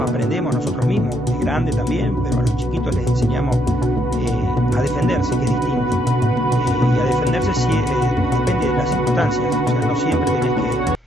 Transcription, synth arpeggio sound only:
0, 0, Header, 1, 2, 480
1, 0, Start_track
1, 0, Key_signature, 2, "minor"
1, 0, Tempo, 600000
1, 56, Time_signature, 4, 2, 24, 8
1, 8761, End_track
2, 0, Start_track
2, 0, Title_t, "Synth arpeggio sound"
2, 0, Program_c, 0, 84
2, 56, Note_on_c, 0, 47, 97
2, 164, Note_off_c, 0, 47, 0
2, 176, Note_on_c, 0, 45, 74
2, 248, Note_off_c, 0, 45, 0
2, 415, Note_on_c, 0, 47, 74
2, 459, Note_off_c, 0, 47, 0
2, 535, Note_on_c, 0, 42, 83
2, 579, Note_off_c, 0, 42, 0
2, 655, Note_on_c, 0, 47, 100
2, 764, Note_off_c, 0, 47, 0
2, 776, Note_on_c, 0, 45, 75
2, 848, Note_off_c, 0, 45, 0
2, 1016, Note_on_c, 0, 47, 81
2, 1059, Note_off_c, 0, 47, 0
2, 1134, Note_on_c, 0, 42, 78
2, 1178, Note_off_c, 0, 42, 0
2, 1254, Note_on_c, 0, 47, 96
2, 1364, Note_off_c, 0, 47, 0
2, 1374, Note_on_c, 0, 45, 74
2, 1447, Note_off_c, 0, 45, 0
2, 1615, Note_on_c, 0, 47, 72
2, 1659, Note_off_c, 0, 47, 0
2, 1736, Note_on_c, 0, 42, 75
2, 1779, Note_off_c, 0, 42, 0
2, 1855, Note_on_c, 0, 47, 91
2, 1964, Note_off_c, 0, 47, 0
2, 1974, Note_on_c, 0, 45, 79
2, 2047, Note_off_c, 0, 45, 0
2, 2214, Note_on_c, 0, 47, 74
2, 2258, Note_off_c, 0, 47, 0
2, 2334, Note_on_c, 0, 42, 73
2, 2379, Note_off_c, 0, 42, 0
2, 2454, Note_on_c, 0, 47, 100
2, 2564, Note_off_c, 0, 47, 0
2, 2574, Note_on_c, 0, 45, 73
2, 2647, Note_off_c, 0, 45, 0
2, 2814, Note_on_c, 0, 47, 75
2, 2858, Note_off_c, 0, 47, 0
2, 2934, Note_on_c, 0, 42, 83
2, 2979, Note_off_c, 0, 42, 0
2, 3054, Note_on_c, 0, 47, 100
2, 3164, Note_off_c, 0, 47, 0
2, 3175, Note_on_c, 0, 45, 77
2, 3248, Note_off_c, 0, 45, 0
2, 3415, Note_on_c, 0, 47, 84
2, 3459, Note_off_c, 0, 47, 0
2, 3534, Note_on_c, 0, 42, 75
2, 3579, Note_off_c, 0, 42, 0
2, 3654, Note_on_c, 0, 47, 101
2, 3764, Note_off_c, 0, 47, 0
2, 3774, Note_on_c, 0, 45, 74
2, 3847, Note_off_c, 0, 45, 0
2, 4014, Note_on_c, 0, 47, 77
2, 4059, Note_off_c, 0, 47, 0
2, 4134, Note_on_c, 0, 42, 75
2, 4178, Note_off_c, 0, 42, 0
2, 4255, Note_on_c, 0, 47, 101
2, 4364, Note_off_c, 0, 47, 0
2, 4374, Note_on_c, 0, 45, 81
2, 4447, Note_off_c, 0, 45, 0
2, 4614, Note_on_c, 0, 47, 74
2, 4658, Note_off_c, 0, 47, 0
2, 4733, Note_on_c, 0, 42, 76
2, 4778, Note_off_c, 0, 42, 0
2, 4854, Note_on_c, 0, 47, 104
2, 4963, Note_off_c, 0, 47, 0
2, 4976, Note_on_c, 0, 45, 78
2, 5048, Note_off_c, 0, 45, 0
2, 5215, Note_on_c, 0, 47, 74
2, 5259, Note_off_c, 0, 47, 0
2, 5337, Note_on_c, 0, 42, 83
2, 5380, Note_off_c, 0, 42, 0
2, 5456, Note_on_c, 0, 47, 97
2, 5565, Note_off_c, 0, 47, 0
2, 5575, Note_on_c, 0, 45, 76
2, 5648, Note_off_c, 0, 45, 0
2, 5815, Note_on_c, 0, 47, 82
2, 5859, Note_off_c, 0, 47, 0
2, 5936, Note_on_c, 0, 42, 75
2, 5980, Note_off_c, 0, 42, 0
2, 6055, Note_on_c, 0, 47, 100
2, 6164, Note_off_c, 0, 47, 0
2, 6176, Note_on_c, 0, 45, 76
2, 6248, Note_off_c, 0, 45, 0
2, 6416, Note_on_c, 0, 47, 73
2, 6460, Note_off_c, 0, 47, 0
2, 6536, Note_on_c, 0, 42, 73
2, 6580, Note_off_c, 0, 42, 0
2, 6656, Note_on_c, 0, 47, 100
2, 6764, Note_off_c, 0, 47, 0
2, 6775, Note_on_c, 0, 45, 84
2, 6848, Note_off_c, 0, 45, 0
2, 7015, Note_on_c, 0, 47, 75
2, 7059, Note_off_c, 0, 47, 0
2, 7134, Note_on_c, 0, 42, 75
2, 7179, Note_off_c, 0, 42, 0
2, 7253, Note_on_c, 0, 47, 107
2, 7363, Note_off_c, 0, 47, 0
2, 7372, Note_on_c, 0, 45, 73
2, 7447, Note_off_c, 0, 45, 0
2, 7614, Note_on_c, 0, 47, 75
2, 7659, Note_off_c, 0, 47, 0
2, 7735, Note_on_c, 0, 47, 96
2, 7844, Note_off_c, 0, 47, 0
2, 7855, Note_on_c, 0, 45, 76
2, 7928, Note_off_c, 0, 45, 0
2, 8094, Note_on_c, 0, 40, 96
2, 8167, Note_off_c, 0, 40, 0
2, 8214, Note_on_c, 0, 42, 82
2, 8258, Note_off_c, 0, 42, 0
2, 8334, Note_on_c, 0, 47, 96
2, 8443, Note_off_c, 0, 47, 0
2, 8453, Note_on_c, 0, 45, 80
2, 8527, Note_off_c, 0, 45, 0
2, 8694, Note_on_c, 0, 40, 102
2, 8761, Note_off_c, 0, 40, 0
2, 8761, End_track
0, 0, End_of_file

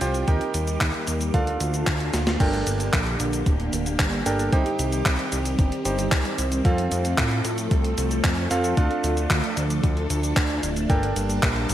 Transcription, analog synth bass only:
0, 0, Header, 1, 2, 480
1, 0, Start_track
1, 0, Key_signature, -2, "minor"
1, 0, Tempo, 530973
1, 250, Time_signature, 4, 2, 24, 8
1, 10606, End_track
2, 0, Start_track
2, 0, Title_t, "Analog synth bass"
2, 0, Program_c, 0, 38
2, 11, Note_on_c, 0, 36, 82
2, 223, Note_off_c, 0, 36, 0
2, 251, Note_on_c, 0, 39, 89
2, 357, Note_off_c, 0, 39, 0
2, 491, Note_on_c, 0, 39, 89
2, 704, Note_off_c, 0, 39, 0
2, 731, Note_on_c, 0, 39, 90
2, 837, Note_off_c, 0, 39, 0
2, 972, Note_on_c, 0, 39, 78
2, 1184, Note_off_c, 0, 39, 0
2, 1211, Note_on_c, 0, 38, 82
2, 1424, Note_off_c, 0, 38, 0
2, 1451, Note_on_c, 0, 38, 96
2, 1664, Note_off_c, 0, 38, 0
2, 1691, Note_on_c, 0, 38, 84
2, 1904, Note_off_c, 0, 38, 0
2, 1932, Note_on_c, 0, 38, 86
2, 2144, Note_off_c, 0, 38, 0
2, 2171, Note_on_c, 0, 31, 95
2, 2384, Note_off_c, 0, 31, 0
2, 2412, Note_on_c, 0, 31, 101
2, 2624, Note_off_c, 0, 31, 0
2, 2651, Note_on_c, 0, 34, 101
2, 2863, Note_off_c, 0, 34, 0
2, 2891, Note_on_c, 0, 34, 85
2, 3104, Note_off_c, 0, 34, 0
2, 3131, Note_on_c, 0, 26, 107
2, 3344, Note_off_c, 0, 26, 0
2, 3372, Note_on_c, 0, 26, 94
2, 3584, Note_off_c, 0, 26, 0
2, 3611, Note_on_c, 0, 31, 83
2, 3823, Note_off_c, 0, 31, 0
2, 3851, Note_on_c, 0, 31, 81
2, 4064, Note_off_c, 0, 31, 0
2, 4091, Note_on_c, 0, 36, 92
2, 4197, Note_off_c, 0, 36, 0
2, 4332, Note_on_c, 0, 36, 91
2, 4544, Note_off_c, 0, 36, 0
2, 4571, Note_on_c, 0, 36, 89
2, 4677, Note_off_c, 0, 36, 0
2, 4811, Note_on_c, 0, 36, 78
2, 5024, Note_off_c, 0, 36, 0
2, 5051, Note_on_c, 0, 31, 100
2, 5157, Note_off_c, 0, 31, 0
2, 5291, Note_on_c, 0, 31, 91
2, 5504, Note_off_c, 0, 31, 0
2, 5531, Note_on_c, 0, 36, 94
2, 5637, Note_off_c, 0, 36, 0
2, 5771, Note_on_c, 0, 36, 92
2, 5983, Note_off_c, 0, 36, 0
2, 6011, Note_on_c, 0, 41, 99
2, 6224, Note_off_c, 0, 41, 0
2, 6251, Note_on_c, 0, 41, 99
2, 6464, Note_off_c, 0, 41, 0
2, 6491, Note_on_c, 0, 45, 108
2, 6704, Note_off_c, 0, 45, 0
2, 6732, Note_on_c, 0, 45, 83
2, 6944, Note_off_c, 0, 45, 0
2, 6971, Note_on_c, 0, 36, 99
2, 7184, Note_off_c, 0, 36, 0
2, 7212, Note_on_c, 0, 36, 91
2, 7424, Note_off_c, 0, 36, 0
2, 7451, Note_on_c, 0, 41, 88
2, 7664, Note_off_c, 0, 41, 0
2, 7691, Note_on_c, 0, 41, 90
2, 7904, Note_off_c, 0, 41, 0
2, 7931, Note_on_c, 0, 38, 92
2, 8037, Note_off_c, 0, 38, 0
2, 8171, Note_on_c, 0, 38, 88
2, 8384, Note_off_c, 0, 38, 0
2, 8411, Note_on_c, 0, 38, 91
2, 8517, Note_off_c, 0, 38, 0
2, 8651, Note_on_c, 0, 38, 79
2, 8864, Note_off_c, 0, 38, 0
2, 8891, Note_on_c, 0, 38, 92
2, 9104, Note_off_c, 0, 38, 0
2, 9131, Note_on_c, 0, 38, 99
2, 9344, Note_off_c, 0, 38, 0
2, 9371, Note_on_c, 0, 38, 100
2, 9583, Note_off_c, 0, 38, 0
2, 9611, Note_on_c, 0, 26, 93
2, 9824, Note_off_c, 0, 26, 0
2, 9851, Note_on_c, 0, 31, 93
2, 10063, Note_off_c, 0, 31, 0
2, 10092, Note_on_c, 0, 31, 98
2, 10304, Note_off_c, 0, 31, 0
2, 10331, Note_on_c, 0, 34, 108
2, 10543, Note_off_c, 0, 34, 0
2, 10571, Note_on_c, 0, 34, 87
2, 10606, Note_off_c, 0, 34, 0
2, 10606, End_track
0, 0, End_of_file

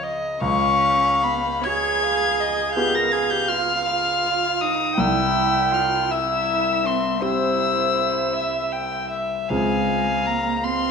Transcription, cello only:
0, 0, Header, 1, 2, 480
1, 0, Start_track
1, 0, Tempo, 745342
1, 269, Time_signature, 12, 3, 24, 8
1, 269, Tempo, 810811
1, 1229, Tempo, 722892
1, 2189, Tempo, 744417
1, 3629, Tempo, 756620
1, 6920, End_track
2, 0, Start_track
2, 0, Title_t, "Cello"
2, 0, Program_c, 0, 42
2, 272, Note_on_c, 0, 61, 75
2, 754, Note_on_c, 0, 59, 65
2, 763, Note_off_c, 0, 61, 0
2, 1008, Note_on_c, 0, 68, 75
2, 1016, Note_off_c, 0, 59, 0
2, 1721, Note_on_c, 0, 67, 73
2, 1731, Note_off_c, 0, 68, 0
2, 1835, Note_on_c, 0, 70, 66
2, 1845, Note_off_c, 0, 67, 0
2, 1950, Note_on_c, 0, 68, 66
2, 1960, Note_off_c, 0, 70, 0
2, 2069, Note_on_c, 0, 67, 62
2, 2079, Note_off_c, 0, 68, 0
2, 2192, Note_on_c, 0, 65, 67
2, 2201, Note_off_c, 0, 67, 0
2, 2426, Note_off_c, 0, 65, 0
2, 2429, Note_on_c, 0, 65, 70
2, 2918, Note_on_c, 0, 63, 64
2, 2928, Note_off_c, 0, 65, 0
2, 3152, Note_on_c, 0, 64, 77
2, 3162, Note_off_c, 0, 63, 0
2, 3629, Note_on_c, 0, 65, 72
2, 3639, Note_off_c, 0, 64, 0
2, 3870, Note_on_c, 0, 64, 67
2, 3879, Note_off_c, 0, 65, 0
2, 4347, Note_on_c, 0, 60, 65
2, 4357, Note_off_c, 0, 64, 0
2, 4583, Note_on_c, 0, 64, 66
2, 4592, Note_off_c, 0, 60, 0
2, 5787, Note_off_c, 0, 64, 0
2, 6033, Note_on_c, 0, 56, 69
2, 6513, Note_on_c, 0, 58, 64
2, 6523, Note_off_c, 0, 56, 0
2, 6751, Note_on_c, 0, 60, 67
2, 6761, Note_off_c, 0, 58, 0
2, 6920, Note_off_c, 0, 60, 0
2, 6920, End_track
0, 0, End_of_file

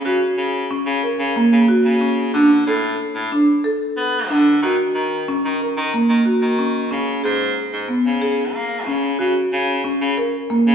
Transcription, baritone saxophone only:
0, 0, Header, 1, 2, 480
1, 0, Start_track
1, 0, Key_signature, 6, "major"
1, 0, Tempo, 652884
1, 37, Time_signature, 7, 3, 24, 8
1, 7900, End_track
2, 0, Start_track
2, 0, Title_t, "Baritone saxophone"
2, 0, Program_c, 0, 67
2, 29, Note_on_c, 0, 49, 82
2, 144, Note_off_c, 0, 49, 0
2, 276, Note_on_c, 0, 49, 81
2, 499, Note_off_c, 0, 49, 0
2, 633, Note_on_c, 0, 49, 98
2, 747, Note_off_c, 0, 49, 0
2, 876, Note_on_c, 0, 49, 98
2, 988, Note_off_c, 0, 49, 0
2, 1121, Note_on_c, 0, 49, 88
2, 1231, Note_off_c, 0, 49, 0
2, 1357, Note_on_c, 0, 49, 80
2, 1691, Note_off_c, 0, 49, 0
2, 1719, Note_on_c, 0, 50, 83
2, 1941, Note_off_c, 0, 50, 0
2, 1960, Note_on_c, 0, 45, 95
2, 2182, Note_off_c, 0, 45, 0
2, 2315, Note_on_c, 0, 45, 87
2, 2428, Note_off_c, 0, 45, 0
2, 2919, Note_on_c, 0, 59, 87
2, 3162, Note_on_c, 0, 50, 86
2, 3173, Note_off_c, 0, 59, 0
2, 3383, Note_off_c, 0, 50, 0
2, 3398, Note_on_c, 0, 51, 92
2, 3510, Note_off_c, 0, 51, 0
2, 3638, Note_on_c, 0, 51, 76
2, 3862, Note_off_c, 0, 51, 0
2, 4005, Note_on_c, 0, 51, 87
2, 4114, Note_off_c, 0, 51, 0
2, 4243, Note_on_c, 0, 51, 102
2, 4353, Note_off_c, 0, 51, 0
2, 4478, Note_on_c, 0, 51, 82
2, 4591, Note_off_c, 0, 51, 0
2, 4721, Note_on_c, 0, 51, 83
2, 5054, Note_off_c, 0, 51, 0
2, 5085, Note_on_c, 0, 49, 90
2, 5305, Note_off_c, 0, 49, 0
2, 5326, Note_on_c, 0, 44, 87
2, 5546, Note_off_c, 0, 44, 0
2, 5681, Note_on_c, 0, 44, 79
2, 5792, Note_off_c, 0, 44, 0
2, 5923, Note_on_c, 0, 49, 87
2, 6277, Note_on_c, 0, 58, 86
2, 6288, Note_off_c, 0, 49, 0
2, 6518, Note_on_c, 0, 49, 83
2, 6529, Note_off_c, 0, 58, 0
2, 6742, Note_off_c, 0, 49, 0
2, 6763, Note_on_c, 0, 49, 82
2, 6873, Note_off_c, 0, 49, 0
2, 7004, Note_on_c, 0, 49, 91
2, 7225, Note_off_c, 0, 49, 0
2, 7362, Note_on_c, 0, 49, 94
2, 7472, Note_off_c, 0, 49, 0
2, 7846, Note_on_c, 0, 49, 90
2, 7900, Note_off_c, 0, 49, 0
2, 7900, End_track
0, 0, End_of_file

